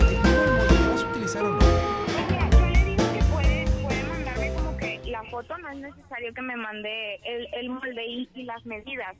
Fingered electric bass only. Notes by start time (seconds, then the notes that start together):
0.12 A#1
0.22 C2
0.45 G#1
0.57 A#1
0.69 C2
1.61 F1
2.52 A#1
2.87 A#1
2.97 A#2
3.21 F2
3.44 G#1
3.66 F1
3.78 G1
3.89 G#1
4.12 A#1
4.35 C2
4.69 C2
4.80 C3
5.04 G1
5.27 F1
5.49 F1
5.61 F1
5.72 G#1
5.95 G1